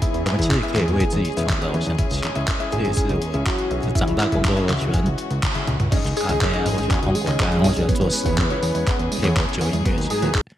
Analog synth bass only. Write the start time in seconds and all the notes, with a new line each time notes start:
0.14 E2
0.39 E2
0.75 E2
0.88 E2
1.13 E2
1.37 E2
1.74 E2
1.86 E2
2.11 C#2
2.36 C#2
2.72 G#1
2.85 G#1
3.09 C#2
3.34 C#2
3.71 B1
3.83 B1
4.08 C#2
4.32 C#2
4.69 C#2
4.81 C#2
5.06 C#2
5.30 C#2
5.67 C#2
5.80 C#2
6.04 C#2
6.29 C#2
6.66 G#1
6.78 G#1
7.02 C#2
7.27 C#2
7.64 B1
7.76 B1
8.01 E2
8.26 E2
8.63 E2
8.75 E2
8.99 E2
9.24 E2
9.61 E2
9.73 E2
9.98 D#2
10.22 D#2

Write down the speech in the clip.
我们其实可以为自己创造香气哦。这也是我这长大工作，我喜欢呃煮咖啡啊，我喜欢烘果干，我喜欢做食物，配我的酒音乐。其实